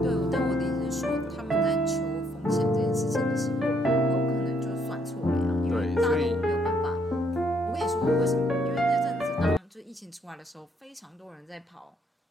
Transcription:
0.00 2.45 D2 medium
0.00 2.45 C3 medium
0.00 2.46 F3 medium
0.00 0.33 A3 medium
0.00 1.54 E4 medium
0.00 0.38 A4 medium
0.33 1.07 C5 medium
0.38 1.03 C4 medium
1.03 1.14 D5 medium
1.09 1.19 D4 medium
1.50 2.44 D3 soft
1.50 2.46 G3 soft
1.50 2.47 D4 soft
1.50 2.17 E5 medium
1.55 2.20 E4 medium
2.44 3.84 G2 soft
2.44 3.86 A#2 soft
2.44 3.85 D3 soft
2.44 3.17 A4 medium
2.48 3.12 A3 medium
2.48 3.87 F4 medium
3.15 3.59 C4 medium
3.15 3.58 C5 medium
3.61 3.84 D4 medium
3.61 3.86 D5 medium
3.85 5.24 C3 medium
3.85 5.24 A#3 medium
3.85 5.25 C#4 medium
3.85 5.25 E4 medium
3.85 4.97 E5 medium
5.23 8.02 F2 medium
5.23 8.03 F3 soft
5.23 7.10 C4 soft
5.28 8.04 D4 medium
5.97 6.40 A#4 medium
6.43 6.64 G#4 medium
6.65 7.09 A4 medium
7.11 7.33 C4 medium
7.36 7.79 F4 medium
7.81 8.03 A4 medium
8.02 9.41 C3 medium
8.02 9.42 F#3 medium
8.02 9.43 A#3 medium
8.06 9.43 D#4 medium
8.06 8.50 A#4 medium
8.50 8.72 C#5 medium
8.77 9.19 F5 loud
9.20 9.42 D5 medium
9.38 9.57 F2 medium
9.42 9.57 D#3 medium
9.42 9.57 A3 medium
9.42 9.57 D#5 medium
9.49 9.57 F#4 medium

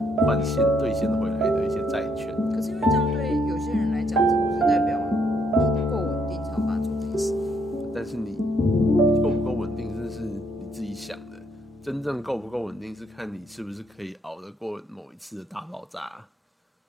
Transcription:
0.00 0.16 D2 soft
0.00 0.24 A3 soft
0.00 0.24 D4 soft
0.00 0.24 F4 soft
0.00 0.20 F5 medium
0.00 0.24 G5 medium
0.18 2.82 D2 soft
0.18 0.60 E5 medium
0.57 1.27 C#4 soft
0.57 1.42 C#5 medium
1.03 1.71 A3 soft
1.41 2.18 G4 soft
1.41 2.84 E5 medium
1.88 2.67 C#4 soft
2.38 2.86 A3 soft
2.83 5.52 D2 soft
2.83 4.16 A5 medium
3.30 4.00 D4 soft
3.74 4.46 A3 soft
4.16 4.92 F4 soft
4.16 4.63 G5 medium
4.61 5.38 D4 soft
4.61 5.54 F5 medium
5.11 5.57 A3 soft
5.53 8.57 D2 soft
5.53 9.01 E5 medium
6.05 6.91 C#4 soft
6.57 7.48 A3 soft
7.14 8.12 G4 soft
7.72 8.78 C#4 soft
8.39 8.79 A3 soft
8.58 12.54 D2 soft
8.65 12.61 A2 soft
8.73 12.69 F3 soft
8.80 12.76 A3 soft
8.87 12.83 D4 soft
8.95 12.90 F4 soft
8.99 12.94 D5 soft

